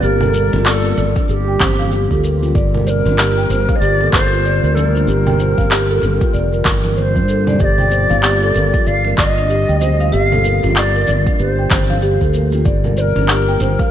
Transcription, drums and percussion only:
0.02 shaker
0.21 low conga, shaker
0.34 shaker
0.53 muted conga, shaker
0.66 clap, shaker
0.85 shaker
0.97 muted conga, shaker
1.16 kick, shaker
1.29 shaker
1.60 kick, clap, high conga, shaker
1.79 muted conga, high conga, shaker
1.92 shaker
2.11 kick, shaker
2.24 shaker
2.43 muted conga, shaker
2.55 kick, shaker
2.74 low conga, shaker
2.87 shaker
3.06 muted conga, shaker
3.18 clap, shaker
3.38 shaker
3.50 muted conga, shaker
3.69 kick, muted conga, high conga, shaker
3.82 shaker
4.01 muted conga
4.13 kick, clap, shaker
4.32 shaker
4.45 shaker
4.64 shaker
4.77 muted conga, shaker
4.95 high conga, shaker
5.08 shaker
5.27 low conga, shaker
5.40 shaker
5.58 kick, muted conga, shaker
5.71 clap, shaker
5.90 shaker
6.02 muted conga, shaker
6.21 kick, shaker
6.34 shaker
6.53 shaker
6.65 kick, clap, high conga, shaker
6.84 muted conga, high conga, shaker
6.97 shaker
7.16 kick, shaker
7.28 shaker
7.47 muted conga, low conga, shaker
7.60 kick, shaker
7.78 low conga, shaker
7.91 shaker
8.09 muted conga, shaker
8.23 clap, shaker
8.42 shaker
8.54 muted conga, shaker
8.74 kick, muted conga, high conga, shaker
8.87 shaker
9.05 muted conga
9.18 kick, clap, shaker
9.37 shaker
9.50 shaker
9.69 shaker
9.81 muted conga, shaker
10.00 high conga, shaker
10.13 shaker
10.32 low conga, shaker
10.44 shaker
10.63 muted conga, shaker
10.76 clap, shaker
10.95 shaker
11.07 muted conga, shaker
11.27 kick, shaker
11.39 shaker
11.70 kick, clap, high conga, shaker
11.90 muted conga, high conga, shaker
12.02 shaker
12.21 kick, shaker
12.34 shaker
12.52 muted conga, shaker
12.65 kick, shaker
12.84 low conga, shaker
12.97 shaker
13.16 muted conga, shaker
13.28 clap, shaker
13.48 shaker
13.60 muted conga, shaker
13.79 kick, muted conga, high conga, shaker

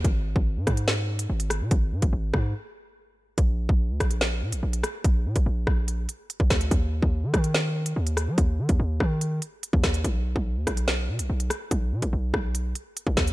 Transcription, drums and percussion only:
0.05 kick, closed hi-hat
0.36 kick
0.67 kick, cross-stick, closed hi-hat
0.77 closed hi-hat
0.88 snare
1.19 closed hi-hat
1.40 closed hi-hat
1.50 cross-stick, closed hi-hat
1.71 kick, closed hi-hat
2.02 kick, closed hi-hat
2.34 kick, cross-stick
3.38 kick, closed hi-hat
3.69 kick
4.00 kick, cross-stick, closed hi-hat
4.11 closed hi-hat
4.21 snare
4.52 closed hi-hat
4.73 closed hi-hat
4.83 cross-stick, closed hi-hat
5.04 kick, closed hi-hat
5.36 kick, closed hi-hat
5.67 kick, cross-stick
5.88 closed hi-hat
6.09 closed hi-hat
6.30 closed hi-hat
6.40 kick
6.50 kick, cross-stick, snare, closed hi-hat
6.61 closed hi-hat
6.71 kick, closed hi-hat
7.02 kick
7.34 kick, cross-stick, closed hi-hat
7.44 closed hi-hat
7.55 snare
7.86 closed hi-hat
8.07 closed hi-hat
8.17 cross-stick, closed hi-hat
8.38 kick, closed hi-hat
8.69 kick, closed hi-hat
9.00 kick, cross-stick
9.21 closed hi-hat
9.42 closed hi-hat
9.63 closed hi-hat
9.73 kick
9.84 kick, cross-stick, snare, closed hi-hat
9.94 closed hi-hat
10.05 kick, closed hi-hat
10.36 kick
10.67 kick, cross-stick, closed hi-hat
10.77 closed hi-hat
10.88 snare
11.19 closed hi-hat
11.40 closed hi-hat
11.50 cross-stick, closed hi-hat
11.71 kick, closed hi-hat
12.02 kick, closed hi-hat
12.34 kick, cross-stick
12.55 closed hi-hat
12.75 closed hi-hat
12.97 closed hi-hat
13.07 kick
13.17 kick, cross-stick, snare, closed hi-hat
13.27 closed hi-hat

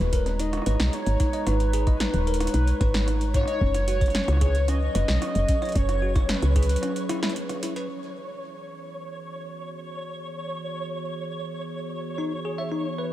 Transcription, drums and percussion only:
0.13 kick, closed hi-hat
0.26 cross-stick, closed hi-hat
0.39 closed hi-hat
0.53 cross-stick, closed hi-hat
0.57 cross-stick
0.62 cross-stick
0.66 cross-stick, closed hi-hat
0.71 cross-stick
0.75 cross-stick
0.80 snare, closed hi-hat
0.93 cross-stick, closed hi-hat
1.06 closed hi-hat
1.20 kick, cross-stick, closed hi-hat
1.33 closed hi-hat
1.47 cross-stick, closed hi-hat
1.60 closed hi-hat
1.73 closed hi-hat
1.87 kick, cross-stick, closed hi-hat
2.00 snare, closed hi-hat
2.07 cross-stick
2.14 closed hi-hat
2.27 closed hi-hat
2.34 closed hi-hat
2.40 cross-stick, closed hi-hat
2.47 closed hi-hat
2.54 closed hi-hat
2.67 closed hi-hat
2.81 kick, cross-stick, closed hi-hat
2.94 snare, closed hi-hat
3.08 cross-stick, closed hi-hat
3.21 closed hi-hat
3.34 kick, cross-stick, closed hi-hat
3.37 cross-stick
3.39 cross-stick
3.41 cross-stick
3.43 cross-stick
3.45 cross-stick, closed hi-hat
3.61 kick
3.74 cross-stick, closed hi-hat
3.88 closed hi-hat
4.01 kick, closed hi-hat
4.06 cross-stick, closed hi-hat
4.10 closed hi-hat
4.15 snare, closed hi-hat
4.24 closed hi-hat
4.28 cross-stick, closed hi-hat
4.32 cross-stick
4.37 cross-stick
4.41 kick, cross-stick, closed hi-hat
4.46 cross-stick
4.50 cross-stick
4.55 closed hi-hat
4.68 cross-stick, closed hi-hat
4.95 cross-stick, closed hi-hat
5.08 snare
5.22 cross-stick, closed hi-hat
5.35 closed hi-hat
5.48 kick, closed hi-hat
5.62 cross-stick, closed hi-hat
5.65 closed hi-hat
5.69 closed hi-hat
5.72 kick, closed hi-hat
5.75 closed hi-hat
5.89 cross-stick, closed hi-hat
6.15 kick, cross-stick, closed hi-hat
6.29 snare, closed hi-hat
6.42 closed hi-hat
6.56 kick, cross-stick, closed hi-hat
6.63 closed hi-hat
6.69 closed hi-hat
6.76 closed hi-hat
6.83 cross-stick, closed hi-hat
6.96 closed hi-hat
7.09 cross-stick, closed hi-hat
7.23 snare
7.29 closed hi-hat
7.36 closed hi-hat
7.49 cross-stick, closed hi-hat
7.63 closed hi-hat
7.76 closed hi-hat

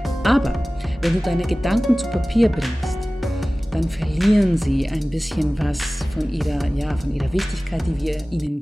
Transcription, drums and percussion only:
0.05 kick, open hi-hat
0.25 kick, closed hi-hat
0.45 closed hi-hat
0.55 kick
0.65 closed hi-hat
0.84 kick
1.04 clap, closed hi-hat
1.24 closed hi-hat
1.44 kick, closed hi-hat
1.64 closed hi-hat
1.71 closed hi-hat
1.77 closed hi-hat
1.84 closed hi-hat
2.04 closed hi-hat
2.13 kick
2.24 closed hi-hat
2.43 kick
2.53 cross-stick
2.63 clap, closed hi-hat
2.83 kick, closed hi-hat
3.03 closed hi-hat
3.23 kick, open hi-hat
3.43 kick, closed hi-hat
3.63 closed hi-hat
3.72 kick
3.83 closed hi-hat
4.02 kick
4.21 clap, closed hi-hat
4.42 closed hi-hat
4.62 kick, closed hi-hat
4.82 closed hi-hat
4.88 closed hi-hat
4.95 closed hi-hat
5.01 closed hi-hat
5.22 closed hi-hat
5.31 kick
5.42 closed hi-hat
5.61 kick
5.80 clap, closed hi-hat
6.01 kick, closed hi-hat
6.21 closed hi-hat
6.41 kick, open hi-hat
6.60 kick, closed hi-hat
6.81 closed hi-hat
6.90 kick
7.01 closed hi-hat
7.20 kick
7.39 clap, closed hi-hat
7.60 closed hi-hat
7.80 kick, closed hi-hat
8.00 closed hi-hat
8.06 closed hi-hat
8.13 closed hi-hat
8.19 closed hi-hat
8.40 closed hi-hat

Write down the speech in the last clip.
aber wenn du deine Gedanken zu Papier bringst, dann verlieren sie ein bisschen was von ihrer, ja, von ihrer Wichtigkeit, die wir ihnen